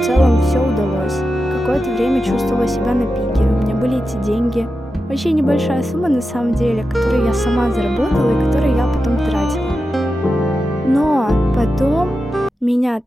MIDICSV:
0, 0, Header, 1, 6, 480
1, 0, Start_track
1, 0, Key_signature, -4, "minor"
1, 0, Tempo, 793651
1, 1051, Time_signature, 4, 2, 24, 8
1, 7552, End_track
2, 0, Start_track
2, 0, Title_t, "Alto saxophone"
2, 0, Program_c, 0, 65
2, 0, Note_on_c, 0, 65, 95
2, 118, Note_on_c, 0, 62, 74
2, 128, Note_off_c, 0, 65, 0
2, 599, Note_on_c, 0, 66, 80
2, 608, Note_off_c, 0, 62, 0
2, 1099, Note_on_c, 0, 65, 77
2, 1108, Note_off_c, 0, 66, 0
2, 1879, Note_off_c, 0, 65, 0
2, 4202, Note_on_c, 0, 70, 74
2, 4350, Note_on_c, 0, 67, 65
2, 4359, Note_off_c, 0, 70, 0
2, 4460, Note_on_c, 0, 68, 78
2, 4469, Note_off_c, 0, 67, 0
2, 4573, Note_on_c, 0, 67, 66
2, 4582, Note_off_c, 0, 68, 0
2, 4674, Note_on_c, 0, 65, 70
2, 4683, Note_off_c, 0, 67, 0
2, 4826, Note_on_c, 0, 62, 62
2, 4836, Note_off_c, 0, 65, 0
2, 4930, Note_on_c, 0, 63, 74
2, 4939, Note_off_c, 0, 62, 0
2, 5302, Note_on_c, 0, 62, 64
2, 5311, Note_off_c, 0, 63, 0
2, 5428, Note_on_c, 0, 60, 68
2, 5437, Note_off_c, 0, 62, 0
2, 5543, Note_on_c, 0, 63, 80
2, 5552, Note_off_c, 0, 60, 0
2, 5652, Note_on_c, 0, 62, 70
2, 5661, Note_off_c, 0, 63, 0
2, 5774, Note_on_c, 0, 65, 78
2, 5783, Note_off_c, 0, 62, 0
2, 5901, Note_on_c, 0, 63, 65
2, 5910, Note_off_c, 0, 65, 0
2, 6005, Note_off_c, 0, 63, 0
2, 6009, Note_on_c, 0, 60, 66
2, 6108, Note_off_c, 0, 60, 0
2, 7459, Note_on_c, 0, 67, 69
2, 7552, Note_off_c, 0, 67, 0
2, 7552, End_track
3, 0, Start_track
3, 0, Title_t, "Grand piano"
3, 0, Program_c, 1, 0
3, 0, Control_c, 1, 64, 127
3, 0, Note_on_c, 1, 53, 49
3, 0, Note_on_c, 1, 58, 46
3, 0, Note_on_c, 1, 63, 45
3, 0, Note_on_c, 1, 68, 46
3, 0, Note_on_c, 1, 72, 56
3, 0, Note_on_c, 1, 75, 38
3, 0, Note_on_c, 1, 77, 40
3, 75, Note_off_c, 1, 53, 0
3, 84, Note_off_c, 1, 58, 0
3, 88, Note_on_c, 1, 54, 48
3, 93, Note_on_c, 1, 60, 44
3, 95, Note_off_c, 1, 63, 0
3, 99, Note_on_c, 1, 62, 44
3, 100, Note_off_c, 1, 77, 0
3, 100, Control_c, 1, 64, 0
3, 101, Note_off_c, 1, 68, 0
3, 109, Note_off_c, 1, 72, 0
3, 113, Note_on_c, 1, 77, 43
3, 118, Note_on_c, 1, 70, 50
3, 195, Note_off_c, 1, 75, 0
3, 207, Control_c, 1, 64, 127
3, 1049, Note_off_c, 1, 54, 0
3, 1051, Note_off_c, 1, 60, 0
3, 1054, Note_off_c, 1, 62, 0
3, 1057, Control_c, 1, 64, 0
3, 1061, Note_off_c, 1, 77, 0
3, 1064, Note_off_c, 1, 70, 0
3, 1184, Control_c, 1, 64, 127
3, 1366, Note_on_c, 1, 55, 46
3, 1375, Note_on_c, 1, 58, 44
3, 1382, Note_on_c, 1, 61, 42
3, 1394, Note_on_c, 1, 65, 43
3, 1398, Note_on_c, 1, 70, 53
3, 1536, Note_on_c, 1, 77, 37
3, 1704, Note_on_c, 1, 73, 39
3, 1835, Note_off_c, 1, 77, 0
3, 1869, Note_on_c, 1, 72, 41
3, 1948, Note_off_c, 1, 73, 0
3, 1991, Note_on_c, 1, 56, 40
3, 2004, Note_on_c, 1, 60, 36
3, 2008, Note_off_c, 1, 55, 0
3, 2013, Note_off_c, 1, 58, 0
3, 2015, Note_on_c, 1, 63, 36
3, 2016, Note_off_c, 1, 61, 0
3, 2019, Control_c, 1, 64, 0
3, 2022, Note_off_c, 1, 65, 0
3, 2024, Note_off_c, 1, 70, 0
3, 2036, Note_on_c, 1, 64, 38
3, 2052, Note_on_c, 1, 70, 43
3, 2111, Note_off_c, 1, 72, 0
3, 2141, Control_c, 1, 64, 127
3, 2969, Note_off_c, 1, 56, 0
3, 2976, Note_off_c, 1, 60, 0
3, 2981, Note_off_c, 1, 63, 0
3, 2988, Control_c, 1, 64, 0
3, 2992, Note_off_c, 1, 64, 0
3, 3000, Note_off_c, 1, 70, 0
3, 3095, Control_c, 1, 64, 127
3, 3289, Note_on_c, 1, 53, 48
3, 3303, Note_on_c, 1, 58, 43
3, 3306, Note_on_c, 1, 63, 44
3, 3308, Note_on_c, 1, 68, 41
3, 3321, Note_on_c, 1, 72, 50
3, 4259, Note_on_c, 1, 60, 37
3, 4270, Note_off_c, 1, 72, 0
3, 4273, Note_on_c, 1, 65, 35
3, 4275, Note_on_c, 1, 70, 33
3, 4279, Note_on_c, 1, 72, 39
3, 4893, Note_off_c, 1, 53, 0
3, 4898, Note_off_c, 1, 60, 0
3, 4900, Note_off_c, 1, 58, 0
3, 4902, Note_off_c, 1, 63, 0
3, 4903, Note_off_c, 1, 68, 0
3, 4903, Note_on_c, 1, 51, 52
3, 4905, Note_off_c, 1, 65, 0
3, 4906, Note_off_c, 1, 70, 0
3, 4906, Note_on_c, 1, 55, 46
3, 4908, Note_off_c, 1, 72, 0
3, 4910, Control_c, 1, 64, 0
3, 4914, Note_on_c, 1, 60, 46
3, 4922, Note_on_c, 1, 65, 45
3, 4925, Note_on_c, 1, 70, 59
3, 5005, Control_c, 1, 64, 127
3, 5859, Note_off_c, 1, 51, 0
3, 5861, Note_off_c, 1, 55, 0
3, 5864, Note_off_c, 1, 60, 0
3, 5866, Control_c, 1, 64, 0
3, 5869, Note_off_c, 1, 65, 0
3, 5870, Note_off_c, 1, 70, 0
3, 5957, Control_c, 1, 64, 127
3, 6186, Note_on_c, 1, 50, 50
3, 6189, Note_on_c, 1, 55, 44
3, 6189, Note_on_c, 1, 60, 45
3, 6189, Note_on_c, 1, 65, 45
3, 6200, Note_on_c, 1, 69, 55
3, 6809, Note_off_c, 1, 50, 0
3, 6811, Note_off_c, 1, 60, 0
3, 6816, Note_off_c, 1, 65, 0
3, 6817, Note_off_c, 1, 55, 0
3, 6818, Note_on_c, 1, 50, 50
3, 6819, Note_off_c, 1, 69, 0
3, 6820, Note_on_c, 1, 60, 44
3, 6823, Control_c, 1, 64, 0
3, 6825, Note_on_c, 1, 65, 46
3, 6826, Note_on_c, 1, 55, 44
3, 6829, Note_on_c, 1, 69, 52
3, 6919, Control_c, 1, 64, 127
3, 7552, Note_off_c, 1, 50, 0
3, 7552, Note_off_c, 1, 55, 0
3, 7552, Note_off_c, 1, 60, 0
3, 7552, Note_off_c, 1, 65, 0
3, 7552, Note_off_c, 1, 69, 0
3, 7552, End_track
4, 0, Start_track
4, 0, Title_t, "Saxophone section"
4, 0, Program_c, 2, 65
4, 0, Note_on_c, 2, 53, 59
4, 0, Note_on_c, 2, 56, 53
4, 0, Note_on_c, 2, 63, 54
4, 85, Note_off_c, 2, 53, 0
4, 88, Note_off_c, 2, 63, 0
4, 91, Note_off_c, 2, 56, 0
4, 94, Note_on_c, 2, 50, 58
4, 94, Note_on_c, 2, 60, 54
4, 98, Note_on_c, 2, 58, 55
4, 1042, Note_off_c, 2, 50, 0
4, 1042, Note_off_c, 2, 60, 0
4, 1065, Note_on_c, 2, 53, 56
4, 1069, Note_on_c, 2, 67, 65
4, 1070, Note_on_c, 2, 61, 50
4, 2007, Note_on_c, 2, 60, 54
4, 2010, Note_off_c, 2, 53, 0
4, 2011, Note_on_c, 2, 68, 59
4, 2012, Note_off_c, 2, 61, 0
4, 2012, Note_off_c, 2, 67, 0
4, 2012, Note_on_c, 2, 52, 57
4, 2959, Note_off_c, 2, 58, 0
4, 2967, Note_off_c, 2, 60, 0
4, 2969, Note_on_c, 2, 51, 56
4, 2970, Note_off_c, 2, 52, 0
4, 2970, Note_off_c, 2, 68, 0
4, 2973, Note_on_c, 2, 53, 59
4, 2975, Note_on_c, 2, 56, 53
4, 4798, Note_off_c, 2, 53, 0
4, 4798, Note_off_c, 2, 56, 0
4, 4901, Note_on_c, 2, 58, 58
4, 4910, Note_on_c, 2, 48, 61
4, 4911, Note_on_c, 2, 60, 53
4, 5829, Note_off_c, 2, 51, 0
4, 5845, Note_on_c, 2, 57, 59
4, 5846, Note_on_c, 2, 62, 59
4, 5848, Note_off_c, 2, 58, 0
4, 5852, Note_on_c, 2, 67, 70
4, 5853, Note_off_c, 2, 48, 0
4, 5853, Note_off_c, 2, 60, 0
4, 6798, Note_off_c, 2, 57, 0
4, 6798, Note_off_c, 2, 62, 0
4, 6801, Note_off_c, 2, 67, 0
4, 6841, Note_on_c, 2, 58, 60
4, 6843, Note_on_c, 2, 60, 57
4, 6843, Note_on_c, 2, 69, 66
4, 6848, Note_on_c, 2, 50, 65
4, 7552, Note_off_c, 2, 50, 0
4, 7552, Note_off_c, 2, 58, 0
4, 7552, Note_off_c, 2, 60, 0
4, 7552, Note_off_c, 2, 69, 0
4, 7552, End_track
5, 0, Start_track
5, 0, Title_t, "Upright bass"
5, 0, Program_c, 3, 32
5, 0, Note_on_c, 3, 41, 70
5, 68, Note_off_c, 3, 41, 0
5, 97, Note_on_c, 3, 38, 70
5, 1029, Note_off_c, 3, 38, 0
5, 1054, Note_on_c, 3, 31, 69
5, 1989, Note_off_c, 3, 31, 0
5, 2024, Note_on_c, 3, 36, 65
5, 2962, Note_off_c, 3, 36, 0
5, 2991, Note_on_c, 3, 41, 69
5, 3924, Note_off_c, 3, 41, 0
5, 3950, Note_on_c, 3, 36, 66
5, 4881, Note_off_c, 3, 36, 0
5, 4905, Note_on_c, 3, 36, 71
5, 5836, Note_off_c, 3, 36, 0
5, 5865, Note_on_c, 3, 41, 69
5, 6637, Note_off_c, 3, 41, 0
5, 6830, Note_on_c, 3, 34, 74
5, 7552, Note_off_c, 3, 34, 0
5, 7552, End_track
6, 0, Start_track
6, 0, Title_t, "Muted upright bass strokes"
6, 6670, Note_on_c, 9, 29, 32
6, 6731, Note_off_c, 9, 29, 0
6, 7552, End_track
0, 0, End_of_file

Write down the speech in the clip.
целом все удалось. Какое-то время чувствовала себя на пике. У меня были эти деньги, Вообще небольшая сумма на самом деле, которую я сама заработала и которую я потом тратила. Но потом меня